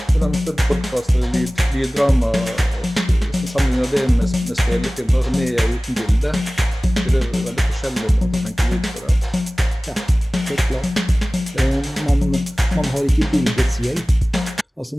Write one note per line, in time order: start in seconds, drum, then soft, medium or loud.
0.09 kick loud
0.09 closed hi-hat medium
0.09 cabasa medium
0.21 closed hi-hat soft
0.21 low conga medium
0.21 cabasa soft
0.33 closed hi-hat medium
0.33 open hi-hat loud
0.33 low conga medium
0.46 closed hi-hat medium
0.46 cabasa medium
0.59 kick loud
0.59 snare loud
0.59 clap loud
0.59 closed hi-hat medium
0.59 cabasa medium
0.71 clap soft
0.71 closed hi-hat soft
0.71 low conga medium
0.71 cabasa soft
0.84 snare soft
0.84 closed hi-hat medium
0.84 open hi-hat loud
0.97 closed hi-hat medium
0.97 cabasa medium
1.09 kick loud
1.09 closed hi-hat loud
1.09 closed hi-hat medium
1.09 cabasa medium
1.21 snare soft
1.21 closed hi-hat soft
1.21 cabasa soft
1.34 closed hi-hat medium
1.34 open hi-hat loud
1.34 low conga loud
1.46 closed hi-hat medium
1.46 cabasa medium
1.59 kick loud
1.59 snare loud
1.59 clap loud
1.59 closed hi-hat medium
1.59 cabasa medium
1.72 closed hi-hat soft
1.72 cabasa soft
1.84 closed hi-hat medium
1.84 open hi-hat loud
1.96 snare soft
1.96 closed hi-hat medium
1.96 cabasa medium
2.09 kick loud
2.09 closed hi-hat medium
2.09 cabasa medium
2.21 closed hi-hat soft
2.21 cabasa soft
2.34 snare soft
2.34 open hi-hat loud
2.34 open hi-hat medium
2.34 low conga medium
2.46 clap soft
2.46 closed hi-hat medium
2.46 cabasa medium
2.58 kick loud
2.58 snare loud
2.58 clap loud
2.58 closed hi-hat loud
2.58 closed hi-hat medium
2.58 cabasa medium
2.71 snare medium
2.71 closed hi-hat soft
2.71 cabasa soft
2.84 closed hi-hat medium
2.84 open hi-hat loud
2.84 low conga medium
2.96 snare medium
2.96 closed hi-hat medium
2.96 low conga medium
2.96 cabasa medium
3.09 kick loud
3.09 closed hi-hat medium
3.09 closed hi-hat loud
3.09 cabasa medium
3.22 snare soft
3.22 closed hi-hat soft
3.22 cabasa soft
3.34 closed hi-hat medium
3.34 open hi-hat loud
3.34 low conga loud
3.46 closed hi-hat soft
3.46 closed hi-hat medium
3.46 cabasa medium
3.59 kick loud
3.59 snare loud
3.59 clap loud
3.59 closed hi-hat medium
3.59 cabasa medium
3.72 snare medium
3.72 closed hi-hat soft
3.72 cabasa soft
3.83 snare soft
3.83 closed hi-hat medium
3.83 open hi-hat loud
3.97 snare soft
3.97 closed hi-hat medium
3.97 cabasa medium
4.09 kick loud
4.09 closed hi-hat medium
4.09 cabasa medium
4.21 closed hi-hat soft
4.21 low conga loud
4.21 cabasa soft
4.34 closed hi-hat medium
4.34 open hi-hat loud
4.34 low conga loud
4.46 closed hi-hat medium
4.46 cabasa medium
4.58 kick loud
4.58 snare loud
4.58 clap loud
4.58 closed hi-hat medium
4.58 cabasa medium
4.71 clap soft
4.71 closed hi-hat soft
4.71 low conga medium
4.71 cabasa soft
4.83 snare soft
4.83 closed hi-hat medium
4.83 open hi-hat loud
4.96 closed hi-hat medium
4.96 cabasa medium
5.09 kick loud
5.09 closed hi-hat medium
5.09 cabasa medium
5.21 snare soft
5.21 closed hi-hat soft
5.21 cabasa soft
5.34 closed hi-hat medium
5.34 open hi-hat loud
5.34 low conga loud
5.46 closed hi-hat medium
5.46 cabasa medium
5.59 kick loud
5.59 snare loud
5.59 clap loud
5.59 closed hi-hat medium
5.59 cabasa medium
5.71 closed hi-hat soft
5.71 cabasa soft
5.84 closed hi-hat medium
5.84 open hi-hat loud
5.96 snare soft
5.96 closed hi-hat medium
5.96 cabasa medium
6.09 kick loud
6.09 closed hi-hat medium
6.09 cabasa medium
6.21 closed hi-hat soft
6.21 cabasa soft
6.34 snare soft
6.34 open hi-hat loud
6.34 open hi-hat medium
6.34 low conga loud
6.46 clap soft
6.46 closed hi-hat medium
6.46 cabasa medium
6.59 kick loud
6.59 snare loud
6.59 clap loud
6.59 closed hi-hat medium
6.59 cabasa medium
6.71 snare soft
6.71 closed hi-hat soft
6.71 cabasa soft
6.83 kick medium
6.83 closed hi-hat medium
6.83 open hi-hat loud
6.83 low conga medium
6.96 snare medium
6.96 closed hi-hat soft
6.96 low conga medium
6.96 cabasa medium
7.09 kick loud
7.09 closed hi-hat medium
7.09 closed hi-hat loud
7.09 cabasa medium
7.21 snare soft
7.21 closed hi-hat soft
7.21 cabasa soft
7.34 closed hi-hat medium
7.34 open hi-hat loud
7.34 low conga loud
7.46 closed hi-hat soft
7.46 closed hi-hat medium
7.46 cabasa medium
7.58 kick loud
7.58 snare loud
7.58 clap loud
7.58 closed hi-hat medium
7.58 closed hi-hat soft
7.58 cabasa medium
7.71 snare soft
7.71 closed hi-hat soft
7.71 cabasa soft
7.84 snare soft
7.84 closed hi-hat medium
7.84 open hi-hat loud
7.96 snare soft
7.96 closed hi-hat soft
7.96 cabasa medium
8.09 kick loud
8.09 closed hi-hat medium
8.09 cabasa medium
8.21 closed hi-hat soft
8.21 low conga loud
8.21 cabasa soft
8.34 closed hi-hat medium
8.34 open hi-hat loud
8.34 low conga loud
8.46 closed hi-hat medium
8.46 cabasa medium
8.59 kick loud
8.59 snare loud
8.59 clap loud
8.59 closed hi-hat loud
8.59 closed hi-hat medium
8.59 cabasa medium
8.71 clap soft
8.71 closed hi-hat soft
8.71 low conga loud
8.71 cabasa soft
8.84 snare soft
8.84 closed hi-hat medium
8.84 open hi-hat loud
8.96 closed hi-hat medium
8.96 cabasa medium
9.09 kick loud
9.09 closed hi-hat medium
9.09 cabasa medium
9.21 snare soft
9.21 closed hi-hat soft
9.21 cabasa soft
9.34 closed hi-hat medium
9.34 open hi-hat loud
9.34 low conga loud
9.46 closed hi-hat medium
9.46 cabasa medium
9.59 kick loud
9.59 snare loud
9.59 clap loud
9.59 closed hi-hat medium
9.59 cabasa medium
9.71 closed hi-hat soft
9.71 cabasa soft
9.84 closed hi-hat medium
9.84 open hi-hat loud
9.96 snare soft
9.96 closed hi-hat medium
9.96 cabasa medium
10.08 kick loud
10.08 closed hi-hat medium
10.08 cabasa medium
10.21 closed hi-hat soft
10.21 cabasa soft
10.34 snare soft
10.34 open hi-hat loud
10.34 open hi-hat medium
10.34 low conga loud
10.46 clap soft
10.46 closed hi-hat medium
10.46 cabasa medium
10.58 kick loud
10.58 snare loud
10.58 clap loud
10.58 closed hi-hat medium
10.58 cabasa medium
10.71 snare medium
10.71 closed hi-hat soft
10.71 cabasa soft
10.84 closed hi-hat medium
10.84 open hi-hat loud
10.84 low conga medium
10.96 snare medium
10.96 closed hi-hat medium
10.96 low conga medium
10.96 cabasa medium
11.09 kick loud
11.09 closed hi-hat medium
11.09 cabasa medium
11.21 snare soft
11.21 closed hi-hat soft
11.21 cabasa soft
11.34 closed hi-hat medium
11.34 open hi-hat loud
11.34 low conga medium
11.46 closed hi-hat soft
11.46 closed hi-hat medium
11.46 cabasa medium
11.58 kick loud
11.58 snare loud
11.58 clap loud
11.58 closed hi-hat medium
11.58 cabasa medium
11.71 snare medium
11.71 closed hi-hat soft
11.71 cabasa soft
11.84 snare soft
11.84 closed hi-hat medium
11.84 open hi-hat loud
11.96 snare soft
11.96 closed hi-hat medium
11.96 cabasa medium
12.08 kick loud
12.08 closed hi-hat medium
12.08 cabasa medium
12.21 closed hi-hat soft
12.21 low conga medium
12.21 cabasa soft
12.33 closed hi-hat medium
12.33 open hi-hat loud
12.33 low conga medium
12.46 closed hi-hat medium
12.46 cabasa medium
12.59 kick loud
12.59 snare loud
12.59 clap loud
12.59 closed hi-hat medium
12.59 cabasa medium
12.71 clap soft
12.71 closed hi-hat soft
12.71 low conga medium
12.71 cabasa soft
12.84 snare soft
12.84 closed hi-hat medium
12.84 open hi-hat loud
12.96 closed hi-hat medium
12.96 cabasa medium
13.09 kick loud
13.09 closed hi-hat medium
13.09 cabasa medium
13.21 snare soft
13.21 closed hi-hat soft
13.21 cabasa soft
13.33 closed hi-hat medium
13.33 open hi-hat loud
13.33 low conga medium
13.46 snare medium
13.46 closed hi-hat medium
13.46 cabasa medium
13.58 kick loud
13.58 snare loud
13.58 clap loud
13.58 closed hi-hat medium
13.58 cabasa medium
13.71 closed hi-hat soft
13.71 cabasa soft
13.83 closed hi-hat medium
13.83 open hi-hat loud
13.96 snare soft
13.96 closed hi-hat medium
13.96 cabasa medium
14.09 kick loud
14.09 closed hi-hat medium
14.09 cabasa medium
14.21 kick medium
14.21 closed hi-hat soft
14.21 cabasa soft
14.33 snare loud
14.33 snare soft
14.33 closed hi-hat medium
14.33 open hi-hat loud
14.33 low conga medium
14.46 clap soft
14.46 closed hi-hat medium
14.46 cabasa medium